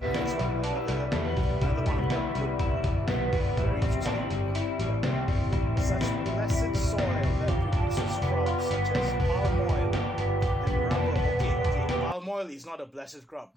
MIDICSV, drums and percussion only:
0, 0, Header, 1, 2, 480
1, 0, Start_track
1, 0, Key_signature, 0, "major"
1, 0, Tempo, 489396
1, 1582, Time_signature, 4, 2, 24, 8
1, 11888, End_track
2, 0, Start_track
2, 0, Title_t, "Drums"
2, 141, Note_on_c, 9, 42, 69
2, 142, Note_on_c, 9, 38, 93
2, 239, Note_off_c, 9, 42, 0
2, 240, Note_off_c, 9, 38, 0
2, 386, Note_on_c, 9, 42, 57
2, 484, Note_off_c, 9, 42, 0
2, 623, Note_on_c, 9, 42, 69
2, 721, Note_off_c, 9, 42, 0
2, 866, Note_on_c, 9, 42, 65
2, 964, Note_off_c, 9, 42, 0
2, 1097, Note_on_c, 9, 38, 105
2, 1104, Note_on_c, 9, 42, 73
2, 1195, Note_off_c, 9, 38, 0
2, 1202, Note_off_c, 9, 42, 0
2, 1341, Note_on_c, 9, 46, 63
2, 1343, Note_on_c, 9, 36, 72
2, 1439, Note_off_c, 9, 46, 0
2, 1441, Note_off_c, 9, 36, 0
2, 1584, Note_on_c, 9, 42, 80
2, 1586, Note_on_c, 9, 36, 96
2, 1682, Note_off_c, 9, 42, 0
2, 1684, Note_off_c, 9, 36, 0
2, 1823, Note_on_c, 9, 42, 77
2, 1828, Note_on_c, 9, 36, 73
2, 1921, Note_off_c, 9, 42, 0
2, 1926, Note_off_c, 9, 36, 0
2, 2061, Note_on_c, 9, 38, 94
2, 2061, Note_on_c, 9, 42, 72
2, 2159, Note_off_c, 9, 38, 0
2, 2159, Note_off_c, 9, 42, 0
2, 2307, Note_on_c, 9, 42, 53
2, 2405, Note_off_c, 9, 42, 0
2, 2545, Note_on_c, 9, 36, 84
2, 2545, Note_on_c, 9, 42, 71
2, 2643, Note_off_c, 9, 36, 0
2, 2643, Note_off_c, 9, 42, 0
2, 2785, Note_on_c, 9, 42, 65
2, 2787, Note_on_c, 9, 36, 86
2, 2883, Note_off_c, 9, 42, 0
2, 2885, Note_off_c, 9, 36, 0
2, 3018, Note_on_c, 9, 38, 100
2, 3024, Note_on_c, 9, 42, 69
2, 3116, Note_off_c, 9, 38, 0
2, 3122, Note_off_c, 9, 42, 0
2, 3263, Note_on_c, 9, 46, 65
2, 3264, Note_on_c, 9, 36, 84
2, 3361, Note_off_c, 9, 46, 0
2, 3362, Note_off_c, 9, 36, 0
2, 3505, Note_on_c, 9, 42, 81
2, 3506, Note_on_c, 9, 36, 92
2, 3603, Note_off_c, 9, 42, 0
2, 3604, Note_off_c, 9, 36, 0
2, 3745, Note_on_c, 9, 42, 71
2, 3747, Note_on_c, 9, 36, 80
2, 3843, Note_off_c, 9, 42, 0
2, 3845, Note_off_c, 9, 36, 0
2, 3979, Note_on_c, 9, 38, 97
2, 3979, Note_on_c, 9, 42, 66
2, 4077, Note_off_c, 9, 38, 0
2, 4077, Note_off_c, 9, 42, 0
2, 4222, Note_on_c, 9, 42, 58
2, 4320, Note_off_c, 9, 42, 0
2, 4462, Note_on_c, 9, 42, 72
2, 4561, Note_off_c, 9, 42, 0
2, 4703, Note_on_c, 9, 42, 72
2, 4801, Note_off_c, 9, 42, 0
2, 4935, Note_on_c, 9, 38, 99
2, 4942, Note_on_c, 9, 42, 75
2, 5033, Note_off_c, 9, 38, 0
2, 5040, Note_off_c, 9, 42, 0
2, 5180, Note_on_c, 9, 36, 75
2, 5180, Note_on_c, 9, 46, 60
2, 5278, Note_off_c, 9, 36, 0
2, 5278, Note_off_c, 9, 46, 0
2, 5420, Note_on_c, 9, 36, 99
2, 5420, Note_on_c, 9, 42, 85
2, 5518, Note_off_c, 9, 36, 0
2, 5518, Note_off_c, 9, 42, 0
2, 5660, Note_on_c, 9, 42, 70
2, 5662, Note_on_c, 9, 36, 79
2, 5758, Note_off_c, 9, 42, 0
2, 5760, Note_off_c, 9, 36, 0
2, 5894, Note_on_c, 9, 38, 104
2, 5894, Note_on_c, 9, 42, 77
2, 5992, Note_off_c, 9, 38, 0
2, 5992, Note_off_c, 9, 42, 0
2, 6139, Note_on_c, 9, 42, 61
2, 6237, Note_off_c, 9, 42, 0
2, 6375, Note_on_c, 9, 42, 69
2, 6376, Note_on_c, 9, 36, 79
2, 6473, Note_off_c, 9, 42, 0
2, 6474, Note_off_c, 9, 36, 0
2, 6617, Note_on_c, 9, 42, 66
2, 6618, Note_on_c, 9, 36, 81
2, 6715, Note_off_c, 9, 42, 0
2, 6716, Note_off_c, 9, 36, 0
2, 6851, Note_on_c, 9, 38, 102
2, 6857, Note_on_c, 9, 42, 72
2, 6949, Note_off_c, 9, 38, 0
2, 6955, Note_off_c, 9, 42, 0
2, 7095, Note_on_c, 9, 46, 66
2, 7096, Note_on_c, 9, 36, 80
2, 7193, Note_off_c, 9, 46, 0
2, 7194, Note_off_c, 9, 36, 0
2, 7337, Note_on_c, 9, 42, 78
2, 7339, Note_on_c, 9, 36, 100
2, 7436, Note_off_c, 9, 42, 0
2, 7437, Note_off_c, 9, 36, 0
2, 7578, Note_on_c, 9, 42, 70
2, 7581, Note_on_c, 9, 36, 76
2, 7676, Note_off_c, 9, 42, 0
2, 7679, Note_off_c, 9, 36, 0
2, 7818, Note_on_c, 9, 38, 93
2, 7818, Note_on_c, 9, 42, 71
2, 7916, Note_off_c, 9, 42, 0
2, 7917, Note_off_c, 9, 38, 0
2, 8063, Note_on_c, 9, 42, 58
2, 8161, Note_off_c, 9, 42, 0
2, 8301, Note_on_c, 9, 42, 66
2, 8399, Note_off_c, 9, 42, 0
2, 8542, Note_on_c, 9, 42, 69
2, 8640, Note_off_c, 9, 42, 0
2, 8777, Note_on_c, 9, 38, 99
2, 8784, Note_on_c, 9, 42, 71
2, 8875, Note_off_c, 9, 38, 0
2, 8882, Note_off_c, 9, 42, 0
2, 9022, Note_on_c, 9, 36, 80
2, 9024, Note_on_c, 9, 46, 62
2, 9120, Note_off_c, 9, 36, 0
2, 9122, Note_off_c, 9, 46, 0
2, 9264, Note_on_c, 9, 36, 97
2, 9267, Note_on_c, 9, 42, 80
2, 9362, Note_off_c, 9, 36, 0
2, 9365, Note_off_c, 9, 42, 0
2, 9505, Note_on_c, 9, 42, 74
2, 9506, Note_on_c, 9, 36, 79
2, 9604, Note_off_c, 9, 36, 0
2, 9604, Note_off_c, 9, 42, 0
2, 9741, Note_on_c, 9, 38, 96
2, 9741, Note_on_c, 9, 42, 74
2, 9839, Note_off_c, 9, 38, 0
2, 9839, Note_off_c, 9, 42, 0
2, 9985, Note_on_c, 9, 42, 58
2, 10083, Note_off_c, 9, 42, 0
2, 10223, Note_on_c, 9, 36, 83
2, 10225, Note_on_c, 9, 42, 69
2, 10321, Note_off_c, 9, 36, 0
2, 10323, Note_off_c, 9, 42, 0
2, 10464, Note_on_c, 9, 36, 83
2, 10467, Note_on_c, 9, 42, 68
2, 10563, Note_off_c, 9, 36, 0
2, 10565, Note_off_c, 9, 42, 0
2, 10700, Note_on_c, 9, 38, 103
2, 10707, Note_on_c, 9, 42, 77
2, 10798, Note_off_c, 9, 38, 0
2, 10805, Note_off_c, 9, 42, 0
2, 10942, Note_on_c, 9, 36, 80
2, 10942, Note_on_c, 9, 46, 62
2, 11040, Note_off_c, 9, 36, 0
2, 11040, Note_off_c, 9, 46, 0
2, 11183, Note_on_c, 9, 42, 82
2, 11184, Note_on_c, 9, 36, 96
2, 11281, Note_off_c, 9, 42, 0
2, 11282, Note_off_c, 9, 36, 0
2, 11421, Note_on_c, 9, 42, 74
2, 11425, Note_on_c, 9, 36, 81
2, 11519, Note_off_c, 9, 42, 0
2, 11524, Note_off_c, 9, 36, 0
2, 11660, Note_on_c, 9, 38, 93
2, 11660, Note_on_c, 9, 42, 73
2, 11758, Note_off_c, 9, 42, 0
2, 11759, Note_off_c, 9, 38, 0
2, 11888, End_track
0, 0, End_of_file